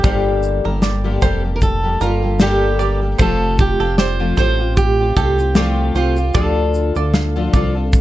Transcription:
Already playing: steel-string acoustic guitar G4
0.04 analog synth bass G1, twelve-string acoustic guitar G2 D3 G3 A#3 G4 A4, five-string banjo C5, kick, shaker
0.43 shaker
0.64 analog synth bass G1, twelve-string acoustic guitar G3 A#3 G4 A4, five-string banjo A#4
0.82 five-string banjo D5, snare, shaker
1.04 twelve-string acoustic guitar G2 D3 G3 A#3 G4 A4
1.22 analog synth bass F1, twelve-string acoustic guitar G3 A#3 G4 A4, five-string banjo C5, kick, shaker
1.44 twelve-string acoustic guitar G3 A#3 G4 A4
1.56 steel-string acoustic guitar A#4
1.61 steel-string acoustic guitar A4, kick, shaker
1.83 twelve-string acoustic guitar G3 A#3 G4 A4
2.01 analog synth bass G1, twelve-string acoustic guitar G3 A#3 G4 A4, steel-string acoustic guitar F4, five-string banjo A#4, shaker
2.22 twelve-string acoustic guitar G3 A#3 G4 A4
2.40 twelve-string acoustic guitar G2 D3 G3 A#3 G4 A4, steel-string acoustic guitar G4, snare, shaker
2.79 twelve-string acoustic guitar G3 A#3 G4 A4, five-string banjo D5, shaker
3.01 twelve-string acoustic guitar G3 A#3 G4 A4
3.18 analog synth bass F1, twelve-string acoustic guitar F3 A3 C4 F4 G4, steel-string acoustic guitar A4, five-string banjo C5, kick, shaker
3.58 steel-string acoustic guitar G4, kick, shaker
3.80 analog synth bass F1, twelve-string acoustic guitar C4 F4 G4, five-string banjo A4
3.98 steel-string acoustic guitar C5, five-string banjo D5, snare, shaker
4.20 twelve-string acoustic guitar F3 A3 C4 F4 G4
4.37 analog synth bass A1, twelve-string acoustic guitar A3 C4 F4 G4, five-string banjo C5, steel-string acoustic guitar C5, kick, shaker
4.59 twelve-string acoustic guitar C4 F4 G4
4.77 steel-string acoustic guitar G4, kick, shaker
4.99 twelve-string acoustic guitar C4 F4 G4
5.16 analog synth bass C2, twelve-string acoustic guitar A3 C4 F4 G4, steel-string acoustic guitar G4, five-string banjo A4, kick, shaker
5.38 twelve-string acoustic guitar C4 F4 G4, shaker
5.55 twelve-string acoustic guitar F3 A3 C4 F4 G4, five-string banjo D5, snare, shaker
5.95 analog synth bass C2, twelve-string acoustic guitar A3 C4 F4 G4, steel-string acoustic guitar F4, five-string banjo C5, shaker
6.17 twelve-string acoustic guitar C4 F4 G4, shaker
6.34 analog synth bass D2, twelve-string acoustic guitar D3 F3 D4 F4 A4, steel-string acoustic guitar A4, five-string banjo D5, kick, shaker
6.74 shaker
6.95 analog synth bass D2, twelve-string acoustic guitar D4 F4 A4, five-string banjo D5, shaker
7.14 five-string banjo F5, snare, shaker
7.36 twelve-string acoustic guitar D3 F3 D4 F4 A4
7.53 analog synth bass C2, twelve-string acoustic guitar F3 D4 F4 A4, five-string banjo D5, kick, shaker
7.75 twelve-string acoustic guitar D4 F4 A4
7.93 kick, shaker

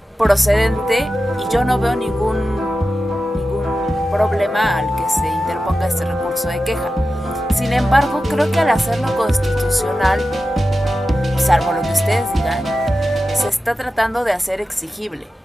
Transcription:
0.25 upright bass C2
0.51 hammered dulcimer E3 G3 C4 E4
0.74 hammered dulcimer E3 G3 C4 E4, ney A4
0.84 ney B4
0.99 upright bass G2
1.15 ney C5
1.27 hammered dulcimer E3 G3 C4 E4
1.34 ney B4
1.47 ney A4
1.53 upright bass C2
1.68 ney G4
1.81 hammered dulcimer E3 G3 C4 E4
2.07 upright bass C2
2.33 hammered dulcimer E3 G3 C4 E4
2.56 hammered dulcimer E3 G3 C4 E4
2.80 upright bass G2
3.09 hammered dulcimer E3 G3 C4 E4
3.35 upright bass C2
3.63 hammered dulcimer E3 G3 C4 E4
3.88 upright bass F2
3.93 ney G5
4.12 hammered dulcimer F3 A3 C4 F4
4.34 hammered dulcimer F3 A3, ney D5 E5
4.38 hammered dulcimer C4 F4
4.46 ney E5
4.61 upright bass C2, ney A5
4.90 hammered dulcimer F3 A3 C4 F4
5.17 upright bass F2
5.44 hammered dulcimer F3 A3 C4 F4
5.69 upright bass F2, ney G5
5.84 ney C5
5.91 hammered dulcimer F3, ney B4
5.96 hammered dulcimer A3 C4 F4
6.00 ney C5
6.19 hammered dulcimer F3 A3 C4 F4
6.44 upright bass C2
6.72 hammered dulcimer F3 A3 C4 F4
6.96 upright bass D2
7.24 hammered dulcimer F3 A3 C4 F4
7.50 upright bass C2, ney E5, kick
7.64 snare
7.74 hammered dulcimer G3 C4 E4 G4, snare
7.79 ney D5
7.99 hammered dulcimer G3 C4 E4 G4, snare
8.04 ney C5
8.24 upright bass G2, ney A4, snare
8.39 snare
8.51 hammered dulcimer G3 C4 E4 G4, ney B4, snare
8.75 upright bass A1, ney C5, snare
8.91 snare
9.04 hammered dulcimer G3 C4 E4 G4, ney C5, snare
9.29 upright bass G1, ney B4, kick
9.34 ney C5
9.42 ney B4, snare
9.54 hammered dulcimer G3 B3 D4 G4, snare
9.79 hammered dulcimer G3 B3 D4 G4, ney A4
10.03 upright bass D2, ney B4, snare
10.18 snare
10.30 hammered dulcimer G3 B3 D4 G4, ney C5, snare
10.56 upright bass G1, ney D5, snare
10.71 snare
10.82 hammered dulcimer G3 B3 D4 G4
10.86 snare
11.09 upright bass C2, ney C5, kick
11.23 snare
11.33 hammered dulcimer G3 C4 E4 G4, ney C5, snare
11.59 hammered dulcimer G3 C4 E4 G4, ney F5, snare
11.83 upright bass G2, ney E5, snare
11.97 snare
12.10 hammered dulcimer G3 C4 E4 G4, ney G5, snare
12.35 upright bass D2, ney F5, snare
12.50 snare
12.63 hammered dulcimer G3 C4 E4 G4, ney E5, snare
12.87 upright bass G1, ney D5, kick
13.01 snare
13.13 hammered dulcimer G3 B3 D4 G4, snare
13.28 snare
13.33 ney D5
13.37 hammered dulcimer G3 B3 D4 G4, ney C5, snare

